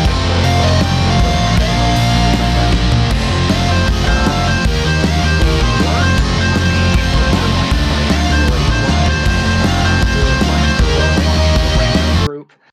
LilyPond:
<<
  \new Staff \with { instrumentName = "Lead electric guitar" } { \time 4/4 \key f \mixolydian \tempo 4 = 156 r4 f''8 ees''8 g''8. f''4~ f''16 | f''2. r4 | r4 f''8 c''8 aes'8 c''8 f''8 c''8 | bes'8 c''8 f''8 c''8 bes'8 c''8 f''8 c''8 |
aes'8 c''8 c''2~ c''8 r8 | r4 f''8 c''8 aes'8 c''8 f''8 c''8 | c''8 c''8 f''8 c''8 c''8 c''8 f''8 c''8 | bes'8 c''8 ees''2~ ees''8 r8 | }
  \new Staff \with { instrumentName = "Distorted electric guitar" } { \time 4/4 \key f \mixolydian <f, c f a c'>4. <f, c f a c'>2~ <f, c f a c'>8 | <bes, f bes d'>4. <bes, f bes d'>2~ <bes, f bes d'>8 | <f a c' f'>8 <f a c' f'>8 <f a c' f'>8 <f a c' f'>8 <f a c' f'>8 <f a c' f'>8 <f a c' f'>8 <f a c' f'>8 | <ees bes ees' g'>8 <ees bes ees' g'>8 <ees bes ees' g'>8 <ees bes ees' g'>8 <ees bes ees' g'>8 <ees bes ees' g'>8 <ees bes ees' g'>8 <f a c' f'>8 |
<f a c' f'>8 <f a c' f'>8 <f a c' f'>8 <f a c' f'>8 <f a c' f'>8 <f a c' f'>8 <f a c' f'>8 <f a c' f'>8 | <d a d' f'>8 <d a d' f'>8 <d a d' f'>8 <d a d' f'>8 <d a d' f'>8 <d a d' f'>8 <d a d' f'>8 <d a d' f'>8 | <f a c' f'>8 <f a c' f'>8 <f a c' f'>8 <f a c' f'>8 <f a c' f'>8 <f a c' f'>8 <f a c' f'>8 <f a c' f'>8 | <ees bes ees' g'>8 <ees bes ees' g'>8 <ees bes ees' g'>8 <ees bes ees' g'>8 <ees bes ees' g'>8 <ees bes ees' g'>8 <ees bes ees' g'>8 <f a c' f'>8 | }
  \new Staff \with { instrumentName = "Distorted electric guitar" } { \time 4/4 \key f \mixolydian <f, c f a c'>2~ <f, c f a c'>8 <f, c f a c'>8 <f, c f a c'>4 | <bes, f bes d'>2~ <bes, f bes d'>8 <bes, f bes d'>8 <bes, f bes d'>4 | <f a c' f'>8 <f a c' f'>8 <f a c' f'>8 <f a c' f'>8 <f a c' f'>8 <f a c' f'>8 <f a c' f'>8 <f a c' f'>8 | <ees bes ees' g'>8 <ees bes ees' g'>8 <ees bes ees' g'>8 <ees bes ees' g'>8 <ees bes ees' g'>8 <ees bes ees' g'>8 <ees bes ees' g'>8 <f a c' f'>8 |
<f a c' f'>8 <f a c' f'>8 <f a c' f'>8 <f a c' f'>8 <f a c' f'>8 <f a c' f'>8 <f a c' f'>8 <f a c' f'>8 | <d a d' f'>8 <d a d' f'>8 <d a d' f'>8 <d a d' f'>8 <d a d' f'>8 <d a d' f'>8 <d a d' f'>8 <d a d' f'>8 | <f a c' f'>8 <f a c' f'>8 <f a c' f'>8 <f a c' f'>8 <f a c' f'>8 <f a c' f'>8 <f a c' f'>8 <f a c' f'>8 | <ees bes ees' g'>8 <ees bes ees' g'>8 <ees bes ees' g'>8 <ees bes ees' g'>8 <ees bes ees' g'>8 <ees bes ees' g'>8 <ees bes ees' g'>8 <f a c' f'>8 | }
  \new Staff \with { instrumentName = "Picked electric bass" } { \clef bass \time 4/4 \key f \mixolydian f,,8 f,,8 f,,8 f,,8 f,,8 f,,8 ees,8 a,,8 | bes,,8 bes,,8 bes,,8 bes,,8 bes,,8 bes,,8 bes,,8 bes,,8 | f,,8 f,,8 f,,8 f,,8 f,,8 c,8 f,,4 | ees,8 ees,8 ees,8 ees,8 ees,8 bes,8 ees,8 f,,8 |
f,,8 f,,8 f,,8 f,,8 f,,8 c,8 f,,4 | d,8 d,8 d,8 d,8 d,8 a,8 ees,4 | f,,8 f,,8 f,,8 f,,8 f,,8 c,8 d,4 | ees,8 ees,8 ees,8 ees,8 ees,8 bes,8 ees,8 f,,8 | }
  \new DrumStaff \with { instrumentName = "Drums" } \drummode { \time 4/4 <cymc bd>4 hho4 <hho sn>4 <hho bd>4 | <hho bd>4 hho4 <hho sn>4 <bd sn>8 tomfh8 | <cymc bd>4 <hho sn>4 <hho bd>8 bd8 <hho sn>4 | <hho bd>4 <hho sn>4 <hho bd>8 bd8 <hho sn>4 |
<cymc bd>4 <hho sn>4 <hho bd>8 bd8 <hho sn>4 | <hho bd>4 <hho sn>4 <hho bd>8 bd8 sn8 tomfh8 | <cymc hho bd>4 <hho sn>4 <hho bd>8 bd8 <hho sn>4 | <hho bd>4 <hho sn>4 <hho bd>8 bd8 <hho sn>4 | }
>>